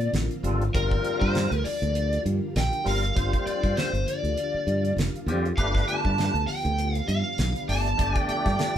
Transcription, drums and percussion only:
0.00 closed hi-hat soft
0.14 snare medium
0.14 closed hi-hat medium
0.31 closed hi-hat soft
0.44 closed hi-hat medium
0.62 closed hi-hat soft
0.75 kick loud
0.75 closed hi-hat medium
0.91 kick medium
1.04 closed hi-hat medium
1.22 kick medium
1.35 snare medium
1.35 closed hi-hat medium
1.52 closed hi-hat soft
1.65 open hi-hat medium
1.82 closed hi-hat soft
1.95 closed hi-hat medium
2.13 closed hi-hat soft
2.26 closed hi-hat medium
2.56 snare medium
2.56 closed hi-hat medium
2.73 closed hi-hat soft
2.86 open hi-hat medium
3.04 closed hi-hat soft
3.17 kick loud
3.17 closed hi-hat medium
3.33 kick medium
3.33 closed hi-hat soft
3.47 closed hi-hat medium
3.63 kick medium
3.63 closed hi-hat soft
3.77 snare medium
3.77 closed hi-hat medium
3.94 closed hi-hat soft
4.08 closed hi-hat medium
4.25 closed hi-hat soft
4.37 closed hi-hat medium
4.68 closed hi-hat medium
4.85 closed hi-hat soft
4.98 snare medium
4.98 closed hi-hat medium
5.16 closed hi-hat soft
5.28 closed hi-hat medium
5.45 closed hi-hat soft
5.58 kick loud
5.58 closed hi-hat medium
5.75 kick medium
5.75 snare soft
5.88 closed hi-hat medium
6.05 kick medium
6.18 snare medium
6.18 closed hi-hat medium
6.35 closed hi-hat soft
6.48 open hi-hat medium
6.65 closed hi-hat soft
6.78 closed hi-hat medium
6.95 closed hi-hat soft
7.09 closed hi-hat medium
7.38 snare medium
7.38 closed hi-hat medium
7.56 closed hi-hat soft
7.69 open hi-hat medium
7.86 closed hi-hat soft
7.99 kick loud
7.99 closed hi-hat medium
8.15 kick medium
8.15 closed hi-hat soft
8.29 closed hi-hat medium
8.46 kick medium
8.46 snare soft
8.46 closed hi-hat soft
8.59 snare medium
8.59 closed hi-hat medium

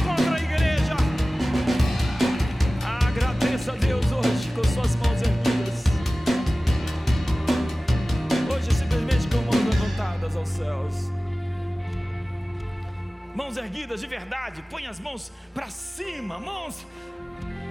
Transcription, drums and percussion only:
0.17 snare loud
0.17 ride loud
0.38 ride medium
0.58 kick loud
0.58 ride medium
0.77 kick medium
0.77 snare soft
0.77 ride medium
0.98 kick loud
0.98 snare soft
0.98 ride loud
1.18 kick medium
1.18 ride medium
1.40 snare medium
1.54 snare medium
1.67 snare loud
1.79 kick loud
1.79 crash loud
1.99 kick medium
1.99 ride medium
2.19 snare loud
2.19 ride loud
2.39 kick medium
2.39 ride medium
2.60 kick loud
2.60 ride loud
2.81 ride medium
3.01 kick loud
3.01 ride loud
3.20 kick medium
3.20 ride medium
3.40 snare loud
3.40 ride loud
3.61 ride medium
3.82 kick loud
3.82 ride loud
4.02 kick medium
4.02 ride medium
4.23 snare loud
4.23 ride loud
4.42 snare soft
4.42 ride medium
4.63 kick loud
4.63 ride loud
4.84 kick medium
4.84 ride medium
5.04 kick loud
5.04 ride loud
5.24 kick medium
5.24 ride medium
5.45 snare loud
5.45 ride loud
5.66 ride medium
5.86 kick loud
5.86 ride loud
6.06 kick medium
6.06 ride medium
6.26 snare loud
6.26 ride loud
6.46 kick medium
6.46 ride medium
6.67 kick loud
6.67 snare soft
6.67 ride loud
6.87 ride medium
7.07 kick loud
7.07 snare soft
7.07 ride loud
7.28 kick medium
7.28 ride medium
7.47 snare loud
7.47 ride loud
7.69 ride medium
7.88 kick loud
7.88 ride loud
8.09 kick medium
8.09 snare soft
8.09 ride medium
8.30 snare loud
8.30 ride loud
8.51 snare soft
8.51 ride medium
8.70 kick loud
8.70 ride medium
8.91 kick medium
8.91 ride medium
9.11 kick loud
9.11 ride loud
9.31 kick medium
9.31 snare soft
9.31 ride medium
9.52 snare loud
9.52 ride loud
9.72 kick loud
9.72 crash medium

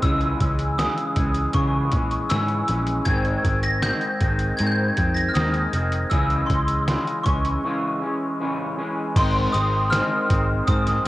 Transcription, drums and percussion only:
0.03 kick medium
0.03 closed hi-hat medium
0.21 closed hi-hat soft
0.41 kick medium
0.41 closed hi-hat medium
0.59 closed hi-hat soft
0.79 snare medium
0.79 closed hi-hat medium
0.98 closed hi-hat soft
1.16 kick medium
1.16 closed hi-hat medium
1.35 closed hi-hat soft
1.53 kick medium
1.53 closed hi-hat medium
1.92 kick medium
1.92 closed hi-hat medium
2.11 closed hi-hat soft
2.30 snare loud
2.30 closed hi-hat medium
2.48 closed hi-hat soft
2.68 closed hi-hat medium
2.87 closed hi-hat soft
3.06 kick loud
3.06 closed hi-hat medium
3.25 closed hi-hat soft
3.45 kick medium
3.45 closed hi-hat medium
3.63 closed hi-hat medium
3.82 snare medium
3.82 closed hi-hat medium
4.01 closed hi-hat soft
4.21 kick medium
4.21 closed hi-hat medium
4.39 closed hi-hat soft
4.59 closed hi-hat medium
4.97 kick medium
4.97 closed hi-hat medium
5.17 closed hi-hat soft
5.35 snare loud
5.35 closed hi-hat medium
5.54 closed hi-hat soft
5.73 closed hi-hat medium
5.92 closed hi-hat soft
6.11 kick loud
6.11 closed hi-hat medium
6.30 closed hi-hat soft
6.50 kick medium
6.50 closed hi-hat medium
6.68 closed hi-hat soft
6.88 snare loud
6.88 closed hi-hat medium
7.07 closed hi-hat soft
7.26 kick medium
7.26 closed hi-hat medium
7.45 closed hi-hat soft
9.16 kick loud
9.16 closed hi-hat medium
9.16 crash medium
9.54 closed hi-hat medium
9.92 snare loud
9.92 closed hi-hat loud
10.30 kick medium
10.30 closed hi-hat medium
10.68 kick medium
10.68 closed hi-hat medium
10.87 snare soft
10.87 closed hi-hat medium

